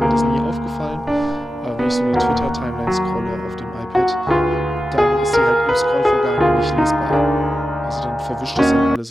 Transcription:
Already playing: D2
0.00 A#3 G#4 A#4 F5
1.07 D4
1.79 B3
2.13 D#2 A#3 F#4 A#4 F#5
2.87 F#3
3.95 F#4
4.27 D2 F4 G#4 B4 F5
4.98 G#4
5.33 A#4
5.69 B4
6.05 G#4
6.37 D2 F4 G#4 A#4 F5
6.78 D#4
7.09 D2 D4 G#4 A#4 F5
8.55 D#2 C#4 F#4 A#4 D#5

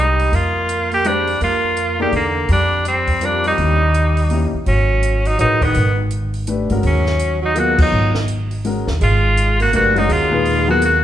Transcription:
Already playing: C2 G3
0.00 D#4
0.19 open hi-hat
0.32 F2 A#3 F4, open hi-hat
0.69 closed hi-hat
0.91 A#3 G4, open hi-hat
1.04 G3 G#3 D4 G4 C5, closed hi-hat
1.27 open hi-hat
1.41 F2 A#3 F4, open hi-hat
1.77 closed hi-hat
2.00 A#3 D#4 G4 G#4 D5
2.12 E2 D3, open hi-hat
2.16 A#3
2.48 F2 G3 D4, open hi-hat
2.85 G3 C4, closed hi-hat
3.07 kick, open hi-hat
3.21 G3 C4 F4 A#4, closed hi-hat
3.25 D4
3.44 G3 D#4, open hi-hat
3.58 D#2 A#3 C#4 E4 G4, open hi-hat
3.94 closed hi-hat
4.17 open hi-hat
4.30 A#3 C#4 E4 G4, open hi-hat
4.54 muted upright bass stroke
4.66 G#1 F#3 C#4, open hi-hat
5.03 closed hi-hat
5.24 F#3 D#4, open hi-hat
5.38 A1 F#3 D#4 G#4 A#4 B4, closed hi-hat
5.61 D#3 B3, kick, open hi-hat
5.74 G#1, open hi-hat
6.11 closed hi-hat
6.34 open hi-hat
6.47 A3 D4 G4 B4, closed hi-hat
6.70 G1 G#3 C#4 F#4 A#4, open hi-hat
6.83 D#2 F#3 C#4, open hi-hat
7.06 snare
7.19 closed hi-hat
7.42 F#3 D#4
7.55 F#3 A#3 B3 F4 F#4 G#4, closed hi-hat
7.78 F#3, kick, crash
7.82 D#4
7.92 G#1
8.14 snare
8.28 closed hi-hat
8.51 open hi-hat
8.64 G#3 C#4 F#4 A#4, open hi-hat
8.87 D#2, snare
9.01 G#1 G#3 F4, open hi-hat
9.37 closed hi-hat
9.60 A#3 F#4, open hi-hat
9.73 F#1 A3 A#3 D4 F#4 G4 B4, closed hi-hat
9.96 F#3 G#3 C#4 D#4 F#4 A#4, open hi-hat
10.09 D#2 G#3 F4, open hi-hat
10.31 A#2 D#4 G#4 B4
10.45 open hi-hat
10.68 F#3 A#3 B3 F4 F#4 G#4
10.82 A#3 F#4, closed hi-hat

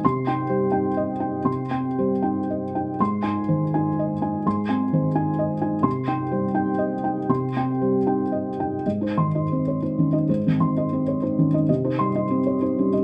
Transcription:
0.05 C3 C6
0.27 D#4 G5
0.49 G3 C5
0.72 D#4 G5
0.97 D#5
1.20 D#4 G5
1.44 C3 C6
1.71 C4 G5
1.98 G3 C5
2.22 D#4 G5
2.50 D#5
2.75 D#4 G5
3.00 G#2 C6
3.23 D#4 G#5
3.48 D#3 C5
3.74 D#4 G#5
3.99 D#5
4.22 D#4 G#5
4.46 G#2 C6
4.69 C4 G#5
4.93 D#3 C5
5.15 D#4 G#5
5.39 D#5
5.61 D#4 G#5
5.83 C3 C6
6.08 D#4 G5
6.31 G3 C5
6.54 D#4 G5
6.78 D#5
7.04 D#4 G5
7.29 C3 C6
7.56 C4 G5
7.81 G3 C5
8.07 D#4 G5
8.32 D#5
8.60 D#4 G5
8.86 G#2 D#5
9.01 D#4 C5
9.18 D#3 C6
9.35 D#4 D#5
9.52 C4 C5
9.68 C#5
9.82 D#4 C5
9.98 D#3 C#4
10.13 D#4 D#5
10.29 G#2 C5
10.47 D#3 C4
10.60 D#3 C6
10.77 D#4 D#5
10.93 C4 C5
11.08 C#5
11.22 D#4 C5
11.39 D#3 C#4
11.54 D#4 D#5
11.69 C3 D#5
11.84 D#4 C5
11.99 G3 C6
12.15 D#4 D#5
12.30 C4 C5
12.47 C#5
12.62 D#4 C5
12.78 G3 C#4
12.93 D#4 D#5

